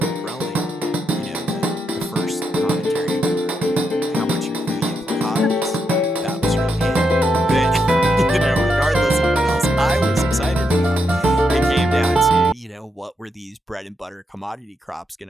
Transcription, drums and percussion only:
0.01 pandeiro medium
0.15 pandeiro soft
0.27 pandeiro medium
0.40 pandeiro soft
0.55 pandeiro medium
0.69 pandeiro soft
0.82 pandeiro medium
0.94 pandeiro medium
1.09 pandeiro medium
1.23 pandeiro soft
1.35 pandeiro medium
1.48 pandeiro medium
1.63 pandeiro medium
1.77 pandeiro soft
1.89 pandeiro medium
2.01 pandeiro soft
2.16 pandeiro medium
2.30 pandeiro soft
2.42 pandeiro medium
2.54 pandeiro soft
2.69 pandeiro medium
2.83 pandeiro soft
2.95 pandeiro medium
3.08 pandeiro soft
3.23 pandeiro medium
3.37 pandeiro soft
3.49 pandeiro medium
3.61 pandeiro medium
3.76 pandeiro medium
3.90 pandeiro soft
4.02 pandeiro medium
4.15 pandeiro soft
4.29 pandeiro medium
4.43 pandeiro soft
4.55 pandeiro medium
4.67 pandeiro soft
4.82 pandeiro medium
4.96 pandeiro soft
5.08 pandeiro medium
5.21 pandeiro soft
5.36 pandeiro medium
5.50 pandeiro soft
5.62 pandeiro medium
5.74 pandeiro soft
5.89 pandeiro medium
6.04 pandeiro soft
6.16 pandeiro medium
6.28 pandeiro soft
6.43 pandeiro medium
6.57 pandeiro soft
6.69 pandeiro soft
6.81 pandeiro soft
6.95 pandeiro medium
7.10 pandeiro soft
7.22 pandeiro medium
7.35 pandeiro soft
7.49 pandeiro medium
7.63 pandeiro soft
7.75 pandeiro medium
7.88 pandeiro soft
8.03 pandeiro medium
8.17 pandeiro soft
8.29 pandeiro medium
8.41 pandeiro soft
8.56 pandeiro medium
8.70 pandeiro soft
8.82 pandeiro medium
8.95 pandeiro soft
9.10 pandeiro medium
9.24 pandeiro soft
9.36 pandeiro medium
9.48 pandeiro soft
9.63 pandeiro medium
9.77 pandeiro soft
9.90 pandeiro medium
10.02 pandeiro soft
10.17 pandeiro medium
10.31 pandeiro soft
10.43 pandeiro soft
10.56 pandeiro soft
10.70 pandeiro medium
10.84 pandeiro soft
10.96 pandeiro medium
11.09 pandeiro soft
11.24 pandeiro medium
11.38 pandeiro soft
11.50 pandeiro medium
11.62 pandeiro medium
11.77 pandeiro medium
11.91 pandeiro soft
12.03 pandeiro medium
12.16 pandeiro soft
12.31 pandeiro medium
12.45 pandeiro soft

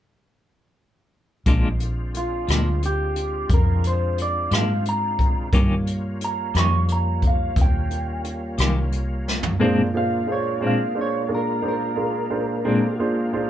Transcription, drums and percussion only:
1.46 kick medium
1.46 closed hi-hat medium
1.80 closed hi-hat medium
2.14 closed hi-hat medium
2.48 cross-stick medium
2.48 closed hi-hat medium
2.82 closed hi-hat medium
3.16 closed hi-hat medium
3.50 kick medium
3.50 closed hi-hat medium
3.84 closed hi-hat soft
4.18 closed hi-hat medium
4.51 cross-stick medium
4.51 closed hi-hat medium
4.86 closed hi-hat soft
5.19 kick medium
5.19 closed hi-hat soft
5.53 kick medium
5.53 closed hi-hat medium
5.87 closed hi-hat soft
6.21 closed hi-hat soft
6.55 cross-stick medium
6.55 closed hi-hat medium
6.89 closed hi-hat medium
7.22 kick medium
7.22 closed hi-hat soft
7.56 kick medium
7.56 closed hi-hat medium
7.91 closed hi-hat soft
8.24 closed hi-hat soft
8.58 cross-stick medium
8.58 closed hi-hat medium
8.92 closed hi-hat medium
9.28 snare soft
9.43 floor tom medium

